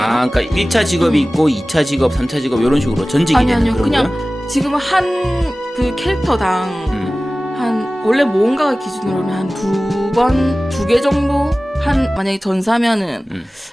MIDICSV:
0, 0, Header, 1, 7, 480
1, 0, Start_track
1, 0, Tempo, 815217
1, 304, Time_signature, 4, 2, 24, 8
1, 7163, End_track
2, 0, Start_track
2, 0, Title_t, "String section"
2, 0, Program_c, 0, 48
2, 0, Note_on_c, 0, 73, 77
2, 0, Note_on_c, 0, 85, 81
2, 2199, Note_off_c, 0, 73, 0
2, 2199, Note_off_c, 0, 85, 0
2, 2229, Note_on_c, 0, 83, 88
2, 2231, Note_on_c, 0, 71, 72
2, 4123, Note_off_c, 0, 83, 0
2, 4124, Note_off_c, 0, 71, 0
2, 4143, Note_on_c, 0, 69, 74
2, 4143, Note_on_c, 0, 81, 85
2, 6038, Note_off_c, 0, 69, 0
2, 6038, Note_off_c, 0, 81, 0
2, 7019, Note_on_c, 0, 59, 76
2, 7020, Note_on_c, 0, 76, 76
2, 7021, Note_on_c, 0, 67, 78
2, 7163, Note_off_c, 0, 59, 0
2, 7163, Note_off_c, 0, 67, 0
2, 7163, Note_off_c, 0, 76, 0
2, 7163, End_track
3, 0, Start_track
3, 0, Title_t, "Flugelhorn"
3, 0, Program_c, 1, 56
3, 1754, Note_on_c, 1, 69, 89
3, 2205, Note_off_c, 1, 69, 0
3, 2232, Note_on_c, 1, 71, 88
3, 2650, Note_off_c, 1, 71, 0
3, 2676, Note_on_c, 1, 72, 72
3, 2718, Note_on_c, 1, 73, 95
3, 2727, Note_off_c, 1, 72, 0
3, 3189, Note_off_c, 1, 73, 0
3, 3193, Note_on_c, 1, 71, 91
3, 3675, Note_on_c, 1, 69, 88
3, 3684, Note_off_c, 1, 71, 0
3, 3910, Note_on_c, 1, 67, 82
3, 3919, Note_off_c, 1, 69, 0
3, 4046, Note_off_c, 1, 67, 0
3, 4050, Note_on_c, 1, 66, 93
3, 5563, Note_off_c, 1, 66, 0
3, 5596, Note_on_c, 1, 69, 77
3, 6074, Note_on_c, 1, 74, 90
3, 6083, Note_off_c, 1, 69, 0
3, 6308, Note_off_c, 1, 74, 0
3, 6317, Note_on_c, 1, 73, 95
3, 6796, Note_on_c, 1, 74, 95
3, 6804, Note_off_c, 1, 73, 0
3, 7035, Note_on_c, 1, 76, 112
3, 7044, Note_off_c, 1, 74, 0
3, 7163, Note_off_c, 1, 76, 0
3, 7163, End_track
4, 0, Start_track
4, 0, Title_t, "Grand piano"
4, 0, Program_c, 2, 0
4, 0, Control_c, 2, 64, 127
4, 0, Note_on_c, 2, 52, 75
4, 0, Note_on_c, 2, 59, 64
4, 0, Note_on_c, 2, 62, 66
4, 0, Note_on_c, 2, 66, 68
4, 0, Note_on_c, 2, 67, 81
4, 59, Note_off_c, 2, 62, 0
4, 81, Note_off_c, 2, 67, 0
4, 294, Note_off_c, 2, 52, 0
4, 294, Note_on_c, 2, 52, 73
4, 302, Note_off_c, 2, 59, 0
4, 302, Note_on_c, 2, 59, 68
4, 307, Note_on_c, 2, 62, 65
4, 315, Note_on_c, 2, 67, 83
4, 942, Note_off_c, 2, 52, 0
4, 946, Note_off_c, 2, 59, 0
4, 948, Note_off_c, 2, 62, 0
4, 952, Note_off_c, 2, 67, 0
4, 1497, Note_on_c, 2, 52, 70
4, 1502, Note_on_c, 2, 59, 71
4, 1509, Note_on_c, 2, 62, 65
4, 1516, Note_on_c, 2, 67, 85
4, 1973, Note_off_c, 2, 52, 0
4, 1975, Note_off_c, 2, 59, 0
4, 1979, Note_off_c, 2, 62, 0
4, 1982, Note_off_c, 2, 67, 0
4, 2216, Note_on_c, 2, 52, 63
4, 2222, Note_on_c, 2, 57, 62
4, 2228, Note_on_c, 2, 60, 45
4, 2232, Control_c, 2, 64, 0
4, 2233, Note_on_c, 2, 67, 71
4, 2236, Note_off_c, 2, 66, 0
4, 2267, Note_on_c, 2, 61, 56
4, 2271, Note_off_c, 2, 60, 0
4, 2331, Control_c, 2, 64, 127
4, 2863, Note_off_c, 2, 52, 0
4, 2866, Note_off_c, 2, 57, 0
4, 2871, Note_off_c, 2, 67, 0
4, 2888, Note_off_c, 2, 61, 0
4, 3418, Note_on_c, 2, 52, 59
4, 3423, Note_on_c, 2, 57, 57
4, 3429, Note_on_c, 2, 61, 60
4, 3434, Note_on_c, 2, 64, 72
4, 3893, Note_off_c, 2, 52, 0
4, 3896, Note_off_c, 2, 57, 0
4, 3899, Note_off_c, 2, 61, 0
4, 3901, Note_off_c, 2, 64, 0
4, 4135, Note_on_c, 2, 50, 64
4, 4140, Note_on_c, 2, 57, 56
4, 4147, Note_on_c, 2, 61, 56
4, 4151, Control_c, 2, 64, 0
4, 4154, Note_on_c, 2, 65, 55
4, 4191, Note_on_c, 2, 66, 66
4, 4194, Note_off_c, 2, 65, 0
4, 4245, Control_c, 2, 64, 127
4, 4782, Note_off_c, 2, 50, 0
4, 4784, Note_off_c, 2, 57, 0
4, 4788, Note_off_c, 2, 61, 0
4, 4810, Note_off_c, 2, 66, 0
4, 5333, Note_on_c, 2, 50, 72
4, 5340, Note_on_c, 2, 57, 66
4, 5347, Note_on_c, 2, 61, 74
4, 5352, Note_on_c, 2, 62, 65
4, 5391, Note_on_c, 2, 64, 79
4, 5392, Note_off_c, 2, 62, 0
4, 5810, Note_off_c, 2, 50, 0
4, 5813, Note_off_c, 2, 57, 0
4, 5817, Note_off_c, 2, 61, 0
4, 5839, Note_off_c, 2, 64, 0
4, 6053, Note_on_c, 2, 52, 65
4, 6059, Note_on_c, 2, 59, 59
4, 6065, Note_on_c, 2, 62, 63
4, 6070, Control_c, 2, 64, 0
4, 6071, Note_on_c, 2, 66, 64
4, 6111, Note_off_c, 2, 66, 0
4, 6111, Note_on_c, 2, 67, 76
4, 6191, Control_c, 2, 64, 127
4, 6699, Note_off_c, 2, 52, 0
4, 6702, Note_off_c, 2, 59, 0
4, 6705, Note_off_c, 2, 62, 0
4, 6728, Note_off_c, 2, 67, 0
4, 7163, End_track
5, 0, Start_track
5, 0, Title_t, "Fingered electric bass"
5, 0, Program_c, 3, 33
5, 306, Note_on_c, 3, 40, 81
5, 1002, Note_off_c, 3, 40, 0
5, 1161, Note_on_c, 3, 40, 69
5, 1250, Note_off_c, 3, 40, 0
5, 1641, Note_on_c, 3, 43, 83
5, 1730, Note_off_c, 3, 43, 0
5, 1984, Note_on_c, 3, 32, 85
5, 2225, Note_off_c, 3, 32, 0
5, 2225, Note_on_c, 3, 33, 89
5, 2921, Note_off_c, 3, 33, 0
5, 3086, Note_on_c, 3, 35, 76
5, 3173, Note_off_c, 3, 35, 0
5, 3565, Note_on_c, 3, 37, 74
5, 3775, Note_off_c, 3, 37, 0
5, 6063, Note_on_c, 3, 40, 90
5, 6395, Note_off_c, 3, 40, 0
5, 6543, Note_on_c, 3, 38, 87
5, 6753, Note_off_c, 3, 38, 0
5, 6919, Note_on_c, 3, 37, 88
5, 7008, Note_off_c, 3, 37, 0
5, 7023, Note_on_c, 3, 38, 101
5, 7163, Note_off_c, 3, 38, 0
5, 7163, End_track
6, 0, Start_track
6, 0, Title_t, "Muted fingered electric bass strokes"
6, 1025, Note_on_c, 9, 29, 39
6, 1083, Note_off_c, 9, 29, 0
6, 1502, Note_on_c, 9, 29, 35
6, 1561, Note_off_c, 9, 29, 0
6, 2944, Note_on_c, 9, 29, 38
6, 3003, Note_off_c, 9, 29, 0
6, 3425, Note_on_c, 9, 29, 41
6, 3483, Note_off_c, 9, 29, 0
6, 6442, Note_on_c, 9, 29, 46
6, 6501, Note_off_c, 9, 29, 0
6, 7163, End_track
7, 0, Start_track
7, 0, Title_t, "Drums"
7, 62, Note_on_c, 9, 42, 60
7, 121, Note_off_c, 9, 42, 0
7, 203, Note_on_c, 9, 36, 76
7, 203, Note_on_c, 9, 42, 47
7, 262, Note_off_c, 9, 36, 0
7, 262, Note_off_c, 9, 42, 0
7, 304, Note_on_c, 9, 36, 87
7, 304, Note_on_c, 9, 42, 75
7, 362, Note_off_c, 9, 42, 0
7, 363, Note_off_c, 9, 36, 0
7, 448, Note_on_c, 9, 42, 30
7, 507, Note_off_c, 9, 42, 0
7, 547, Note_on_c, 9, 42, 75
7, 606, Note_off_c, 9, 42, 0
7, 686, Note_on_c, 9, 42, 45
7, 745, Note_off_c, 9, 42, 0
7, 785, Note_on_c, 9, 42, 83
7, 791, Note_on_c, 9, 38, 102
7, 844, Note_off_c, 9, 42, 0
7, 849, Note_off_c, 9, 38, 0
7, 1024, Note_on_c, 9, 42, 55
7, 1083, Note_off_c, 9, 42, 0
7, 1164, Note_on_c, 9, 42, 46
7, 1172, Note_on_c, 9, 38, 27
7, 1223, Note_off_c, 9, 42, 0
7, 1231, Note_off_c, 9, 38, 0
7, 1267, Note_on_c, 9, 36, 61
7, 1269, Note_on_c, 9, 42, 67
7, 1326, Note_off_c, 9, 36, 0
7, 1328, Note_off_c, 9, 42, 0
7, 1403, Note_on_c, 9, 42, 29
7, 1462, Note_off_c, 9, 42, 0
7, 1508, Note_on_c, 9, 42, 68
7, 1567, Note_off_c, 9, 42, 0
7, 1649, Note_on_c, 9, 42, 46
7, 1708, Note_off_c, 9, 42, 0
7, 1743, Note_on_c, 9, 42, 81
7, 1750, Note_on_c, 9, 38, 96
7, 1802, Note_off_c, 9, 42, 0
7, 1809, Note_off_c, 9, 38, 0
7, 1983, Note_on_c, 9, 36, 80
7, 1983, Note_on_c, 9, 42, 63
7, 2042, Note_off_c, 9, 36, 0
7, 2042, Note_off_c, 9, 42, 0
7, 2123, Note_on_c, 9, 36, 87
7, 2123, Note_on_c, 9, 42, 42
7, 2182, Note_off_c, 9, 36, 0
7, 2182, Note_off_c, 9, 42, 0
7, 2223, Note_on_c, 9, 42, 77
7, 2224, Note_on_c, 9, 36, 90
7, 2282, Note_off_c, 9, 42, 0
7, 2283, Note_off_c, 9, 36, 0
7, 2467, Note_on_c, 9, 42, 75
7, 2526, Note_off_c, 9, 42, 0
7, 2606, Note_on_c, 9, 42, 41
7, 2665, Note_off_c, 9, 42, 0
7, 2706, Note_on_c, 9, 42, 79
7, 2712, Note_on_c, 9, 38, 102
7, 2765, Note_off_c, 9, 42, 0
7, 2771, Note_off_c, 9, 38, 0
7, 2948, Note_on_c, 9, 42, 58
7, 3006, Note_off_c, 9, 42, 0
7, 3085, Note_on_c, 9, 42, 44
7, 3144, Note_off_c, 9, 42, 0
7, 3187, Note_on_c, 9, 36, 71
7, 3188, Note_on_c, 9, 42, 68
7, 3246, Note_off_c, 9, 36, 0
7, 3247, Note_off_c, 9, 42, 0
7, 3323, Note_on_c, 9, 42, 32
7, 3382, Note_off_c, 9, 42, 0
7, 3424, Note_on_c, 9, 36, 74
7, 3428, Note_on_c, 9, 42, 67
7, 3483, Note_off_c, 9, 36, 0
7, 3487, Note_off_c, 9, 42, 0
7, 3569, Note_on_c, 9, 42, 45
7, 3628, Note_off_c, 9, 42, 0
7, 3665, Note_on_c, 9, 42, 82
7, 3672, Note_on_c, 9, 38, 98
7, 3724, Note_off_c, 9, 42, 0
7, 3731, Note_off_c, 9, 38, 0
7, 3904, Note_on_c, 9, 42, 63
7, 3963, Note_off_c, 9, 42, 0
7, 4043, Note_on_c, 9, 36, 74
7, 4044, Note_on_c, 9, 42, 45
7, 4102, Note_off_c, 9, 36, 0
7, 4103, Note_off_c, 9, 42, 0
7, 5588, Note_on_c, 9, 38, 56
7, 5647, Note_off_c, 9, 38, 0
7, 5727, Note_on_c, 9, 38, 55
7, 5786, Note_off_c, 9, 38, 0
7, 5827, Note_on_c, 9, 38, 80
7, 5886, Note_off_c, 9, 38, 0
7, 5962, Note_on_c, 9, 38, 67
7, 6021, Note_off_c, 9, 38, 0
7, 6059, Note_on_c, 9, 49, 90
7, 6061, Note_on_c, 9, 36, 89
7, 6118, Note_off_c, 9, 49, 0
7, 6120, Note_off_c, 9, 36, 0
7, 6303, Note_on_c, 9, 42, 89
7, 6362, Note_off_c, 9, 42, 0
7, 6441, Note_on_c, 9, 42, 56
7, 6500, Note_off_c, 9, 42, 0
7, 6540, Note_on_c, 9, 42, 89
7, 6546, Note_on_c, 9, 38, 121
7, 6599, Note_off_c, 9, 42, 0
7, 6605, Note_off_c, 9, 38, 0
7, 6781, Note_on_c, 9, 42, 67
7, 6782, Note_on_c, 9, 36, 86
7, 6839, Note_off_c, 9, 42, 0
7, 6841, Note_off_c, 9, 36, 0
7, 6920, Note_on_c, 9, 42, 50
7, 6928, Note_on_c, 9, 38, 31
7, 6979, Note_off_c, 9, 42, 0
7, 6987, Note_off_c, 9, 38, 0
7, 7023, Note_on_c, 9, 36, 74
7, 7023, Note_on_c, 9, 42, 77
7, 7081, Note_off_c, 9, 42, 0
7, 7082, Note_off_c, 9, 36, 0
7, 7163, End_track
0, 0, End_of_file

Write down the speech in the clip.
아, 그러니까 1차 직업이 음. 있고 2차 직업, 3차 직업 이런 식으로 전직이 아니 되는 아니요. 그런 그냥 거예요? 지금 한 그 캐릭터당 음. 한 원래 모험가 기준으로는 한 두 번 두 개 정도 한 만약에 전사면은 음.